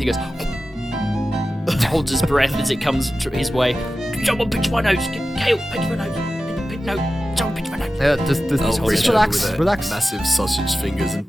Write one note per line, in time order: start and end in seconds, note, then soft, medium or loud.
0.00 0.16 C2 medium
0.00 0.11 C4 medium
0.00 0.11 E4 medium
0.10 0.50 E3 medium
0.10 0.50 G3 medium
0.10 0.21 C4 medium
0.10 0.50 C4 medium
0.10 0.21 E4 medium
0.10 0.50 E4 medium
0.10 0.21 C5 medium
0.10 0.22 G5 medium
0.10 0.33 G5 medium
0.34 0.54 F5 medium
0.52 1.37 G1 medium
0.52 1.29 G2 medium
0.52 0.74 E5 medium
0.75 0.94 F5 medium
0.91 1.13 E3 medium
0.91 1.13 G3 medium
0.91 1.02 C4 medium
0.91 1.14 C4 medium
0.91 1.02 E4 medium
0.91 1.13 E4 medium
0.91 1.02 C5 medium
0.91 1.16 G5 medium
0.91 1.02 G5 medium
1.14 1.31 C4 soft
1.14 1.32 E4 medium
1.14 1.32 G#5 medium
1.31 1.71 E3 medium
1.31 1.71 G3 medium
1.31 1.42 C4 medium
1.31 1.71 C4 medium
1.31 1.42 E4 medium
1.31 1.72 E4 medium
1.31 1.42 C5 medium
1.31 1.42 G5 loud
1.31 1.46 G5 medium
1.72 2.01 C2 medium
1.72 2.50 C3 loud
2.12 2.48 G1 medium
2.12 2.51 D3 medium
2.12 2.23 C4 medium
2.12 2.23 E4 medium
2.12 2.37 A#4 medium
2.12 2.23 C5 medium
2.12 2.23 G5 medium
2.35 2.54 C5 medium
2.53 2.88 A1 medium
2.53 2.92 C3 medium
2.53 2.63 C4 medium
2.53 2.64 E4 medium
2.53 2.64 C5 loud
2.53 2.74 D#5 medium
2.53 2.64 G5 medium
2.75 2.94 E5 medium
2.93 3.22 A#1 loud
2.93 3.71 A#2 loud
2.93 3.15 F5 medium
3.34 3.69 A1 medium
3.34 3.55 D3 medium
3.34 3.44 A#3 medium
3.34 3.55 A#3 medium
3.34 3.56 D4 medium
3.34 3.44 F4 medium
3.34 3.54 F4 loud
3.34 3.55 A#4 medium
3.34 3.44 D5 medium
3.34 3.44 A#5 medium
3.55 3.73 D4 medium
3.55 3.73 F4 medium
3.55 3.76 C5 medium
3.73 4.09 A#1 medium
3.73 3.95 D3 medium
3.73 3.84 A#3 loud
3.73 3.95 A#3 medium
3.73 3.96 D4 medium
3.73 3.84 F4 loud
3.73 3.95 F4 medium
3.73 3.84 D5 loud
3.73 3.97 D5 medium
3.73 3.85 A#5 medium
3.96 4.15 D4 soft
3.96 4.14 F4 medium
3.96 4.14 D#5 loud
4.15 4.99 C2 medium
4.15 4.92 C3 loud
4.15 4.29 E5 loud
4.55 4.94 E3 medium
4.55 4.94 G3 medium
4.55 4.65 C4 medium
4.55 4.94 C4 medium
4.55 4.65 E4 loud
4.55 4.95 E4 medium
4.55 4.66 C5 medium
4.55 4.66 G5 loud
4.95 5.16 E3 medium
4.95 5.17 G3 medium
4.95 5.05 C4 medium
4.95 5.17 C4 medium
4.95 5.06 E4 medium
4.95 5.15 E4 medium
4.95 5.06 C5 medium
4.95 5.19 E5 medium
4.95 5.06 G5 medium
5.17 5.36 C4 soft
5.17 5.35 E4 medium
5.17 5.37 F5 loud
5.35 6.21 G1 loud
5.35 6.13 G2 loud
5.35 5.57 G5 loud
5.57 5.78 F5 loud
5.75 6.14 E3 medium
5.75 6.14 G3 medium
5.75 5.86 C4 medium
5.75 6.15 C4 medium
5.75 5.86 E4 medium
5.75 6.15 E4 loud
5.75 5.86 C5 medium
5.75 5.97 E5 medium
5.75 5.86 G5 loud
5.98 6.18 D5 medium
6.15 6.54 E3 medium
6.15 6.55 G3 medium
6.15 6.26 C4 medium
6.15 6.55 C4 medium
6.15 6.26 E4 loud
6.15 6.55 E4 medium
6.15 6.26 C5 medium
6.15 6.41 E5 medium
6.15 6.26 G5 loud
6.39 6.59 D5 medium
6.57 7.42 C2 medium
6.57 7.34 C3 medium
6.57 6.79 C5 medium
6.80 6.99 A#4 medium
6.96 7.35 E3 medium
6.96 7.35 G3 medium
6.96 7.07 C4 medium
6.96 7.36 C4 medium
6.96 7.07 E4 medium
6.96 7.36 E4 loud
6.96 7.22 A4 medium
6.96 7.07 C5 medium
6.96 7.07 G5 loud
7.20 7.39 G#4 medium
7.37 7.58 E3 medium
7.37 7.59 G3 medium
7.37 7.47 C4 medium
7.37 7.59 C4 loud
7.37 7.47 E4 medium
7.37 7.58 E4 medium
7.37 7.59 G4 medium
7.37 7.47 C5 loud
7.37 7.47 G5 loud
7.59 7.78 C4 soft
7.59 7.77 E4 medium
7.59 7.79 A4 medium
7.78 8.06 G1 medium
7.78 8.55 G2 medium
7.78 8.98 A#4 medium
8.17 8.52 D2 medium
8.17 8.39 E3 loud
8.17 8.39 G3 medium
8.17 8.28 C4 medium
8.17 8.39 C4 loud
8.17 8.28 E4 medium
8.17 8.39 E4 loud
8.17 8.28 C5 medium
8.17 8.28 G5 medium
8.40 8.58 C4 medium
8.40 8.58 E4 medium
8.58 8.92 C2 medium
8.58 8.97 E3 medium
8.58 8.97 G3 medium
8.58 8.68 C4 medium
8.58 8.97 C4 medium
8.58 8.68 E4 medium
8.58 8.97 E4 medium
8.58 8.68 C5 loud
8.58 8.68 G5 medium
8.98 9.83 A#1 medium
8.98 9.75 A#2 medium
9.38 9.77 A2 medium
9.38 9.48 A#3 medium
9.38 9.48 F4 medium
9.38 9.49 D5 medium
9.38 9.49 A#5 medium
9.78 10.17 A#2 medium
9.78 9.88 A#3 medium
9.78 9.89 F4 medium
9.78 9.89 D5 loud
9.78 10.01 F5 medium
9.78 9.89 A#5 loud
10.00 10.20 G5 loud
10.19 11.03 C2 medium
10.19 10.96 C3 loud
10.19 10.40 A5 loud
10.40 10.60 G#5 loud
10.58 10.97 E3 medium
10.58 10.98 G3 medium
10.58 10.68 C4 medium
10.58 10.98 C4 loud
10.58 10.69 E4 medium
10.58 10.98 E4 medium
10.58 10.69 C5 loud
10.58 10.69 G5 loud
10.58 10.83 G5 medium
10.81 10.98 F5 medium
10.99 11.20 E3 medium
10.99 11.21 G3 medium
10.99 11.09 C4 medium
10.99 11.21 C4 loud
10.99 11.10 E4 medium
10.99 11.21 E4 medium
10.99 11.10 C5 medium
10.99 11.12 E5 medium
10.99 11.10 G5 loud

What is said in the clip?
He goes, holds his breath as it comes tr- his way. Someone pinch my nose. Get, Kale, pinch my nose. Pinch, pinch, no, someone pinch my nose. Yeah, just just, I'll just oh, relax, relax, massive sausage fingers and